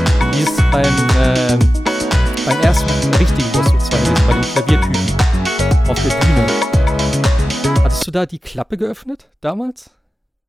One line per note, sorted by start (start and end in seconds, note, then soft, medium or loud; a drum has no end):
0.00 0.55 G#3 medium
0.00 0.55 C#4 medium
0.00 0.55 D#4 medium
0.00 0.55 E4 medium
0.00 0.56 B4 medium
0.07 0.15 G#4 medium
0.07 kick loud
0.07 clap loud
0.07 closed hi-hat medium
0.07 shaker medium
0.20 0.30 B1 loud
0.20 0.28 B3 loud
0.20 0.33 F#4 medium
0.20 high woodblock medium
0.20 shaker soft
0.33 0.37 C#4 loud
0.33 open hi-hat medium
0.46 0.53 D#4 medium
0.46 closed hi-hat medium
0.46 high woodblock medium
0.46 shaker medium
0.57 0.93 B1 loud
0.57 0.67 A3 medium
0.57 0.67 B3 medium
0.57 0.70 B3 medium
0.57 0.68 D#4 medium
0.57 0.72 F#4 medium
0.57 0.68 F#4 medium
0.57 0.68 B4 medium
0.57 kick loud
0.57 closed hi-hat medium
0.57 shaker medium
0.72 0.79 D#4 loud
0.72 high woodblock medium
0.72 shaker soft
0.84 1.35 F#4 loud
0.84 0.89 F#4 medium
0.84 open hi-hat loud
0.98 1.07 B2 medium
0.98 1.05 A4 medium
0.98 closed hi-hat medium
0.98 shaker medium
1.09 1.17 B4 medium
1.09 kick loud
1.09 clap loud
1.09 closed hi-hat medium
1.09 shaker medium
1.23 1.32 B1 loud
1.23 1.30 B3 loud
1.23 shaker soft
1.36 1.40 D#4 loud
1.36 open hi-hat medium
1.49 1.58 B2 loud
1.49 1.56 F#4 loud
1.49 closed hi-hat medium
1.49 shaker medium
1.61 1.72 B3 medium
1.61 kick loud
1.61 closed hi-hat medium
1.61 shaker medium
1.74 1.81 D#4 loud
1.74 shaker soft
1.85 2.60 A3 loud
1.85 2.60 B3 medium
1.85 2.60 D#4 medium
1.85 1.91 D#4 medium
1.85 2.01 F#4 loud
1.85 2.61 F#4 medium
1.85 2.61 C#5 loud
1.85 open hi-hat loud
1.85 high woodblock medium
2.00 2.04 D#4 medium
2.00 muted fingered electric bass stroke soft
2.00 closed hi-hat medium
2.00 shaker medium
2.12 2.23 B1 medium
2.12 2.17 D#4 loud
2.12 2.26 B4 medium
2.12 kick loud
2.12 clap loud
2.12 closed hi-hat medium
2.12 shaker medium
2.26 2.33 B4 medium
2.26 shaker soft
2.37 2.42 B3 medium
2.37 open hi-hat medium
2.51 2.69 B4 medium
2.51 2.62 F#5 medium
2.51 closed hi-hat medium
2.51 high woodblock medium
2.51 shaker medium
2.62 2.98 C#2 medium
2.62 4.41 E3 medium
2.62 3.88 G#3 medium
2.62 4.41 B3 medium
2.62 3.88 C#4 medium
2.62 2.70 C#4 loud
2.62 3.89 E4 medium
2.62 3.89 B4 medium
2.62 4.41 D#5 medium
2.62 3.89 D#5 medium
2.62 kick loud
2.62 closed hi-hat medium
2.62 crash medium
2.62 shaker medium
2.77 high woodblock medium
2.77 shaker soft
2.88 2.93 E4 medium
2.88 open hi-hat loud
3.02 3.12 C#3 loud
3.02 closed hi-hat medium
3.02 shaker medium
3.14 3.25 C#5 medium
3.14 kick loud
3.14 clap loud
3.14 closed hi-hat medium
3.14 shaker medium
3.28 3.38 C#2 loud
3.28 3.34 G#3 medium
3.28 shaker soft
3.40 open hi-hat medium
3.54 3.63 C#3 loud
3.54 3.67 E4 loud
3.54 3.60 G#4 loud
3.54 closed hi-hat medium
3.54 shaker medium
3.66 3.73 C#5 medium
3.66 kick loud
3.66 closed hi-hat medium
3.66 shaker medium
3.80 shaker soft
3.91 4.02 C#2 medium
3.91 4.02 G#3 medium
3.91 4.02 C#4 medium
3.91 3.99 C#4 medium
3.91 4.02 D#4 medium
3.91 4.02 E4 medium
3.91 4.02 B4 medium
3.91 open hi-hat loud
4.05 4.15 E2 medium
4.05 4.41 G#3 medium
4.05 4.41 C#4 medium
4.05 4.41 D#4 medium
4.05 4.42 E4 medium
4.05 4.42 B4 medium
4.05 closed hi-hat medium
4.05 shaker medium
4.17 4.27 G#3 loud
4.17 kick loud
4.17 clap loud
4.17 closed hi-hat medium
4.17 shaker medium
4.31 4.40 B1 loud
4.31 4.37 C#4 loud
4.31 4.43 F#4 medium
4.31 high woodblock medium
4.31 shaker soft
4.43 6.71 A#3 medium
4.43 6.71 G#4 medium
4.43 6.71 E5 medium
4.43 open hi-hat medium
4.56 4.62 C#5 loud
4.56 closed hi-hat medium
4.56 high woodblock medium
4.56 shaker medium
4.68 5.03 F#2 loud
4.68 4.78 G#3 medium
4.68 4.78 C#4 medium
4.68 4.78 E4 medium
4.68 4.75 F#4 loud
4.68 4.78 F#4 medium
4.68 4.83 F#4 medium
4.68 4.78 A#4 medium
4.68 kick loud
4.68 closed hi-hat medium
4.68 shaker medium
4.82 high woodblock medium
4.82 shaker soft
4.94 4.98 A#4 medium
4.94 open hi-hat loud
5.08 5.17 F#1 medium
5.08 closed hi-hat medium
5.08 shaker medium
5.20 5.30 F#5 medium
5.20 kick loud
5.20 clap loud
5.20 closed hi-hat medium
5.20 shaker medium
5.33 5.43 F#2 loud
5.33 5.39 C#4 medium
5.33 shaker soft
5.45 5.57 F#4 medium
5.45 open hi-hat loud
5.59 5.68 F#1 loud
5.59 5.71 C#4 medium
5.59 5.65 C#5 loud
5.59 closed hi-hat medium
5.59 shaker medium
5.71 5.78 F#5 medium
5.71 kick loud
5.71 closed hi-hat medium
5.71 shaker medium
5.84 5.94 F#1 loud
5.84 shaker soft
5.96 6.07 F#1 medium
5.96 6.04 F#4 medium
5.96 open hi-hat loud
6.10 6.79 C#4 loud
6.10 closed hi-hat medium
6.10 shaker medium
6.22 6.33 C#4 loud
6.22 kick loud
6.22 clap loud
6.22 closed hi-hat medium
6.22 shaker medium
6.36 6.45 A#2 medium
6.36 6.42 F#4 loud
6.36 shaker soft
6.48 6.57 G#3 medium
6.48 6.57 C#4 medium
6.48 6.58 E4 medium
6.48 6.58 F#4 medium
6.48 6.58 A#4 loud
6.48 open hi-hat medium
6.61 6.67 C#5 loud
6.61 closed hi-hat medium
6.61 high woodblock medium
6.61 shaker medium
6.73 7.08 C#2 loud
6.73 8.03 E3 medium
6.73 7.98 G#3 medium
6.73 8.03 B3 medium
6.73 7.99 C#4 medium
6.73 6.81 C#4 loud
6.73 7.99 E4 medium
6.73 7.99 B4 loud
6.73 8.03 D#5 medium
6.73 7.99 D#5 medium
6.73 kick loud
6.73 closed hi-hat medium
6.73 shaker medium
6.87 high woodblock medium
6.87 shaker soft
6.99 7.03 E4 medium
6.99 open hi-hat loud
7.13 7.22 C#3 medium
7.13 closed hi-hat medium
7.13 shaker medium
7.25 7.35 C#5 medium
7.25 kick loud
7.25 clap loud
7.25 closed hi-hat medium
7.25 shaker medium
7.39 7.48 C#2 loud
7.39 7.45 G#3 medium
7.39 shaker soft
7.50 open hi-hat loud
7.64 7.73 C#3 loud
7.64 7.76 E4 loud
7.64 7.70 G#4 loud
7.64 closed hi-hat medium
7.64 shaker medium
7.76 7.83 C#5 medium
7.76 kick loud
7.76 closed hi-hat medium
7.76 shaker medium
7.90 shaker soft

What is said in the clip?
Die ist beim, äh, beim ersten richtigen Boss sozusagen gewesen, bei dem Klaviertypen auf der Bühne. Hattest du da die Klappe geöffnet damals?